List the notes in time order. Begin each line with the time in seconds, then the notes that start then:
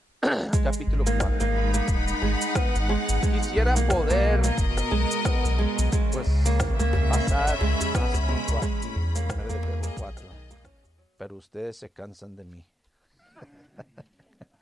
0.53 G#3, kick, shaker
0.73 shaker
0.87 G#1
1.06 A#3 D#4, shaker
1.20 kick, snare, shaker
1.40 G#1 A#3, shaker
1.54 B5
1.74 A#3 F#5, shaker
1.88 D#1, kick, shaker
2.08 shaker
2.22 G#1 G#3
2.42 shaker
2.55 B3, kick, snare, shaker
2.75 G#1, shaker
2.89 G#3
3.09 G#1, shaker
3.22 B2 G#3, kick, shaker
3.43 shaker
3.56 B1
3.76 A#3, shaker
3.90 kick, snare, shaker
4.10 B1 A#3, shaker
4.44 A#3 A#4 D#5, shaker
4.58 F#1, kick, shaker
4.77 snare, shaker
4.91 B1 G#3
5.11 shaker
5.25 B3, kick, snare, shaker
5.44 B1, shaker
5.59 G#3
5.78 B1, shaker
5.92 C#3 G#3, kick, shaker
6.12 shaker
6.26 C#2
6.46 A#3, shaker
6.60 kick, snare, shaker
6.75 E5
6.79 C#2 A#3, shaker
6.84 C#4
6.93 djembe slap, djembe bass
7.13 A#3 B5, shaker
7.27 G#1, kick, shaker
7.47 djembe slap, shaker
7.61 C#2 G#3, djembe slap
7.80 djembe tone, shaker
7.95 B3, kick, snare, shaker
8.14 C#2, djembe slap, shaker
8.29 G#3
8.48 C#2, djembe slap, shaker
8.62 G#3, kick, shaker
8.82 shaker
8.96 E2
9.15 A#3, shaker
9.29 kick, snare, shaker
9.49 E2 A#3 G#4, shaker
9.63 djembe slap, djembe tone
9.83 A#3 D#5, shaker
9.97 B1, kick, djembe slap, shaker
10.17 snare, shaker
10.31 B1 D#3
10.50 A#3, djembe tone, shaker
10.64 C#4, kick, snare, shaker
10.84 E2, djembe tone, shaker
10.98 F#3
11.17 E2, djembe slap, shaker